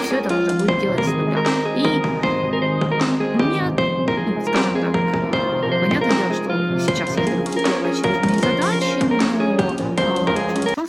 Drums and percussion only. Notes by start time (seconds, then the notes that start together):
0.04 closed hi-hat
0.29 closed hi-hat
0.49 closed hi-hat
0.59 closed hi-hat
0.69 kick
0.98 kick
1.46 snare, clap
1.85 kick
2.04 kick
2.23 kick
2.81 kick
3.01 snare, clap
3.39 kick
3.78 kick
4.08 kick
4.56 snare, clap
4.94 kick
5.14 kick
5.33 kick
5.91 kick
6.10 snare, clap
6.88 kick, closed hi-hat
7.07 closed hi-hat
7.18 kick
7.27 closed hi-hat
7.46 closed hi-hat
7.53 closed hi-hat
7.59 closed hi-hat
7.65 snare, clap, closed hi-hat
8.04 kick, closed hi-hat
8.23 kick, closed hi-hat
8.29 closed hi-hat
8.34 closed hi-hat
8.38 closed hi-hat
8.43 kick, closed hi-hat
8.62 open hi-hat
8.82 closed hi-hat
9.01 kick, closed hi-hat
9.20 snare, clap, closed hi-hat
9.59 kick, closed hi-hat
9.69 closed hi-hat
9.78 closed hi-hat
9.98 kick, closed hi-hat
10.16 closed hi-hat
10.27 kick
10.36 closed hi-hat
10.56 closed hi-hat
10.62 closed hi-hat
10.69 closed hi-hat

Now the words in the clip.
все это нужно будет делать с нуля. И мне ну, скажем так, э, понятное дело, что сейчас есть другие первоочередные задачи, но э, Руслан